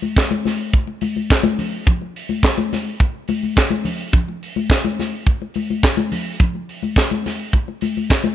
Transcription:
0.02 high conga
0.16 kick, snare, clap, closed hi-hat
0.31 muted conga, high conga
0.45 snare, open hi-hat, high conga
0.73 kick, closed hi-hat
0.87 muted conga
1.01 open hi-hat, high conga
1.16 high conga
1.30 kick, snare, clap, closed hi-hat
1.43 muted conga, high conga
1.59 open hi-hat, low conga
1.87 kick, closed hi-hat, muted conga, low conga
2.01 muted conga
2.16 open hi-hat
2.29 high conga
2.43 kick, snare, clap, closed hi-hat, muted conga
2.58 muted conga, high conga
2.73 snare, open hi-hat, high conga
3.00 kick, closed hi-hat, muted conga
3.28 open hi-hat, high conga
3.43 high conga
3.56 kick, snare, clap, closed hi-hat, muted conga
3.70 high conga
3.85 open hi-hat, low conga
4.13 kick, closed hi-hat, muted conga, low conga
4.28 muted conga
4.43 open hi-hat
4.56 high conga
4.70 kick, snare, clap, closed hi-hat, muted conga
4.85 muted conga, high conga
4.99 snare, open hi-hat, high conga
5.27 kick, closed hi-hat, muted conga
5.42 muted conga
5.54 open hi-hat, high conga
5.70 high conga
5.83 kick, snare, clap, closed hi-hat, muted conga
5.97 muted conga, high conga
6.12 open hi-hat, low conga
6.40 kick, closed hi-hat, muted conga, low conga
6.55 muted conga
6.69 open hi-hat
6.83 high conga
6.96 kick, snare, clap, closed hi-hat, muted conga
7.11 muted conga, high conga
7.26 snare, open hi-hat, high conga
7.53 kick, closed hi-hat, muted conga
7.68 muted conga
7.81 open hi-hat, high conga
7.97 high conga
8.09 kick, snare, clap, closed hi-hat, muted conga
8.24 muted conga, high conga

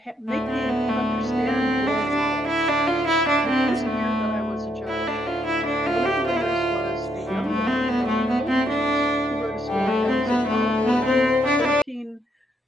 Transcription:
0.27 D2 A2 A3
0.49 C4
0.69 B3
0.88 A3
1.27 B3
1.47 C4
1.87 D4
2.09 D4
2.48 E4
2.68 D4
2.87 F4
3.07 E4
3.28 D4
3.48 C4
3.67 B3
3.81 B3
3.87 A3
4.88 E4
5.06 D2 A2 D4
5.27 F4
5.46 E4
5.66 D4
5.86 F4
6.06 G4
6.27 F4
6.36 E4
6.41 F4
7.27 G3
7.47 A3
7.67 C4
7.88 B3
8.08 A3
8.29 B3
8.48 C4
8.69 D4
9.67 G3 G4
9.87 D2 A2 A3 A4
10.08 C4 C5
10.27 B3 B4
10.47 A3 A4
10.68 A4
10.85 B3 B4
11.05 C4 C5
11.26 C5
11.46 D4 D5
11.61 E4
11.65 D4 D5

